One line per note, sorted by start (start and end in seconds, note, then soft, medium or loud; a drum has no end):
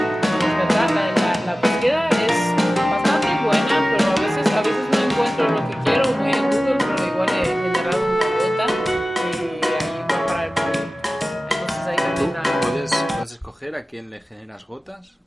0.00 0.19 A1 medium
0.00 0.19 B2 medium
0.00 0.38 A3 medium
0.00 0.31 D#4 medium
0.00 0.33 F#4 loud
0.22 0.38 D#2 medium
0.22 0.34 B3 medium
0.22 0.34 D#4 medium
0.22 0.34 F#4 medium
0.22 0.34 A4 medium
0.22 0.34 C#5 medium
0.22 snare loud
0.22 ride medium
0.32 0.40 D#4 medium
0.40 0.81 E2 loud
0.40 1.13 E3 medium
0.40 0.88 G#3 medium
0.40 0.88 B3 medium
0.40 0.79 D#4 loud
0.40 kick loud
0.40 ride medium
0.69 0.81 B3 medium
0.69 0.81 D#4 medium
0.69 0.81 E4 medium
0.69 0.81 G#4 medium
0.69 0.81 B4 medium
0.69 snare loud
0.69 ride medium
0.79 0.88 E4 medium
0.88 1.28 B1 medium
0.88 1.78 G#3 medium
0.88 1.78 B3 medium
0.88 1.82 D#4 medium
0.88 ride medium
1.16 1.27 B3 medium
1.16 1.27 D#4 medium
1.16 1.28 E4 medium
1.16 1.28 G#4 medium
1.16 1.28 B4 medium
1.16 snare loud
1.16 ride medium
1.34 1.75 B1 medium
1.34 kick loud
1.34 ride medium
1.63 1.75 B3 loud
1.63 1.75 D#4 medium
1.63 1.75 E4 medium
1.63 1.75 G#4 medium
1.63 1.75 B4 loud
1.63 snare loud
1.63 ride medium
1.81 2.07 E2 loud
1.81 ride medium
2.10 2.26 A1 medium
2.10 2.22 B3 medium
2.10 2.22 D#4 medium
2.10 2.22 E4 medium
2.10 2.22 G#4 medium
2.10 2.22 A#4 loud
2.10 snare loud
2.10 ride medium
2.28 2.68 A#1 loud
2.28 3.01 A#2 medium
2.28 2.75 D4 medium
2.28 3.19 F4 medium
2.28 2.76 A#4 loud
2.28 kick loud
2.28 ride medium
2.57 2.69 C4 medium
2.57 2.69 D4 medium
2.57 2.69 G4 medium
2.57 2.69 G#4 medium
2.57 2.69 A#4 medium
2.57 snare loud
2.57 ride medium
2.76 3.16 D2 medium
2.76 3.20 C4 medium
2.76 3.20 D4 medium
2.76 3.21 G4 loud
2.76 ride medium
3.04 3.15 C4 medium
3.04 3.15 D4 medium
3.04 3.15 G4 medium
3.04 3.16 G#4 medium
3.04 3.16 C5 medium
3.04 snare loud
3.04 ride medium
3.22 3.62 D#2 loud
3.22 3.94 D#3 medium
3.22 4.13 A#3 medium
3.22 3.69 C#4 medium
3.22 3.69 G4 loud
3.22 kick loud
3.22 ride medium
3.51 3.62 A#3 medium
3.51 3.62 C#4 medium
3.51 3.63 D#4 medium
3.51 3.63 G4 medium
3.51 3.63 A#4 medium
3.51 snare loud
3.51 ride medium
3.69 3.95 C#2 medium
3.69 4.14 C#4 medium
3.69 4.14 G4 medium
3.69 4.18 A#4 loud
3.69 ride medium
3.98 4.14 D2 medium
3.98 4.10 A#3 medium
3.98 4.10 C#4 medium
3.98 4.10 D#4 medium
3.98 4.10 G4 medium
3.98 4.10 C#5 medium
3.98 snare loud
3.98 ride medium
4.16 4.56 D#2 loud
4.16 4.89 D#3 medium
4.16 4.64 B3 medium
4.16 4.63 D#4 medium
4.16 4.64 G#4 loud
4.16 kick loud
4.16 ride medium
4.46 4.57 G#3 medium
4.46 4.57 B3 medium
4.46 4.57 D#4 medium
4.46 4.57 G#4 medium
4.46 4.57 B4 medium
4.46 snare loud
4.46 ride medium
4.64 5.03 C#2 medium
4.64 5.08 B3 medium
4.64 5.08 D#4 medium
4.64 5.11 G#4 loud
4.64 ride medium
4.92 5.04 G#3 medium
4.92 5.04 B3 medium
4.92 5.04 D#4 medium
4.92 5.04 G#4 medium
4.92 5.04 C#5 medium
4.92 snare loud
4.92 ride medium
5.10 5.50 D#2 loud
5.10 5.83 D#3 medium
5.10 6.00 A#3 medium
5.10 6.00 C#4 medium
5.10 5.83 G4 medium
5.10 kick loud
5.10 snare medium
5.25 snare medium
5.39 5.50 C#4 medium
5.39 5.50 D#4 medium
5.39 5.50 E4 medium
5.39 5.50 G4 medium
5.39 5.50 B4 medium
5.39 high tom medium
5.49 high tom medium
5.57 5.82 B1 medium
5.57 mid tom medium
5.72 mid tom medium
5.86 6.01 G1 medium
5.86 5.97 C#4 medium
5.86 5.97 D#4 medium
5.86 5.97 E4 medium
5.86 5.97 G4 medium
5.86 5.98 B4 loud
5.86 floor tom loud
5.95 floor tom loud
6.04 6.29 G#1 medium
6.04 6.77 G#2 medium
6.04 6.82 C#4 medium
6.04 kick loud
6.04 closed hi-hat medium
6.33 6.39 B3 medium
6.33 6.39 C#4 medium
6.33 6.39 F#4 medium
6.33 6.39 A#4 medium
6.33 cross-stick medium
6.33 closed hi-hat medium
6.42 6.55 B3 medium
6.42 6.55 C#4 medium
6.42 6.55 F#4 soft
6.42 6.55 C#5 medium
6.51 6.98 C#2 medium
6.51 closed hi-hat medium
6.80 6.86 B3 medium
6.80 6.86 C#4 medium
6.80 7.45 D#4 medium
6.80 6.86 F#4 medium
6.80 6.86 A#4 medium
6.80 kick medium
6.80 cross-stick medium
6.80 closed hi-hat medium
6.89 7.02 B3 medium
6.89 7.02 C#4 soft
6.89 7.02 F#4 medium
6.89 7.02 A#4 medium
6.97 7.38 B1 medium
6.97 kick medium
6.97 closed hi-hat medium
7.27 7.38 B3 medium
7.27 7.38 C#4 medium
7.27 7.39 F#4 medium
7.27 7.39 A#4 medium
7.27 cross-stick loud
7.27 closed hi-hat medium
7.44 7.85 E1 medium
7.44 7.94 F#4 medium
7.44 kick medium
7.44 closed hi-hat medium
7.74 7.85 B3 medium
7.74 7.85 C#4 medium
7.74 7.86 F#4 medium
7.74 7.86 C#5 medium
7.74 cross-stick loud
7.74 closed hi-hat medium
7.92 8.17 F1 medium
7.92 8.87 A4 loud
7.92 kick loud
7.92 closed hi-hat medium
8.21 8.37 A1 medium
8.21 8.27 D#4 medium
8.21 8.27 F4 medium
8.21 8.27 F#4 medium
8.21 8.27 A4 medium
8.21 cross-stick loud
8.21 closed hi-hat medium
8.30 8.43 D#4 medium
8.30 8.43 F4 medium
8.30 8.43 F#4 medium
8.30 8.43 B4 medium
8.40 8.80 F1 medium
8.40 closed hi-hat medium
8.68 8.74 D#4 medium
8.68 8.74 F4 medium
8.68 8.74 F#4 medium
8.68 8.74 B4 medium
8.68 kick medium
8.68 cross-stick loud
8.68 closed hi-hat medium
8.78 8.90 D#4 medium
8.78 8.90 F4 medium
8.78 8.90 F#4 soft
8.78 8.90 B4 medium
8.86 9.26 F#1 medium
8.86 9.60 F#4 medium
8.86 kick loud
8.86 closed hi-hat medium
9.16 9.27 D#4 medium
9.16 9.27 F4 medium
9.16 9.27 F#4 medium
9.16 9.27 B4 medium
9.16 cross-stick medium
9.16 closed hi-hat medium
9.33 9.73 D#1 medium
9.33 kick medium
9.33 closed hi-hat medium
9.62 9.73 D#4 medium
9.62 9.73 F4 medium
9.62 9.74 F#4 medium
9.62 9.74 B4 medium
9.62 cross-stick medium
9.62 closed hi-hat medium
9.80 10.06 E1 medium
9.80 10.53 E3 medium
9.80 kick loud
9.80 closed hi-hat medium
10.09 10.25 G#1 medium
10.09 10.15 C#4 medium
10.09 10.15 E4 medium
10.09 10.15 G#4 medium
10.09 10.15 A#4 medium
10.09 cross-stick medium
10.09 closed hi-hat medium
10.18 10.31 C#4 medium
10.18 10.31 E4 medium
10.18 10.31 G#4 medium
10.18 10.31 C#5 medium
10.27 10.67 F#1 medium
10.27 closed hi-hat medium
10.56 10.62 C#4 medium
10.56 10.62 E4 medium
10.56 10.62 G#4 medium
10.56 10.63 A#4 medium
10.56 kick medium
10.56 cross-stick medium
10.56 closed hi-hat medium
10.66 10.78 C#4 medium
10.66 10.78 E4 medium
10.66 10.78 G#4 medium
10.66 10.78 C#5 medium
10.74 11.15 E1 medium
10.74 kick medium
10.74 closed hi-hat medium
11.04 11.21 G#4 medium
11.04 11.21 C#5 medium
11.04 cross-stick medium
11.04 closed hi-hat medium
11.21 11.62 D2 medium
11.21 11.50 A#4 medium
11.21 11.50 D#5 medium
11.21 kick medium
11.21 closed hi-hat medium
11.51 11.96 A#4 soft
11.51 11.96 E5 medium
11.51 cross-stick loud
11.51 closed hi-hat medium
11.68 11.94 D#2 medium
11.68 12.41 D#3 medium
11.68 kick medium
11.68 closed hi-hat medium
11.97 12.13 B1 medium
11.97 12.03 C#4 medium
11.97 12.03 E4 medium
11.97 12.04 G4 medium
11.97 12.04 B4 medium
11.97 cross-stick loud
11.97 closed hi-hat medium
12.06 12.19 C#4 medium
12.06 12.19 E4 medium
12.06 12.19 G4 medium
12.06 12.19 B4 medium
12.16 12.56 C#2 medium
12.16 closed hi-hat medium
12.45 12.51 C#4 medium
12.45 12.51 E4 medium
12.45 12.51 G4 medium
12.45 12.51 B4 medium
12.45 cross-stick medium
12.45 closed hi-hat medium
12.53 12.66 C#4 medium
12.53 12.66 E4 medium
12.53 12.66 G4 medium
12.53 12.66 B4 medium
12.62 13.03 D#2 medium
12.62 kick medium
12.62 closed hi-hat medium
12.91 13.03 C#4 medium
12.91 13.03 E4 medium
12.91 13.03 G4 medium
12.91 13.03 B4 medium
12.91 cross-stick medium
12.91 closed hi-hat medium
13.09 13.23 E2 medium
13.09 13.23 C#5 soft
13.09 13.23 G5 medium
13.09 kick medium
13.09 closed hi-hat medium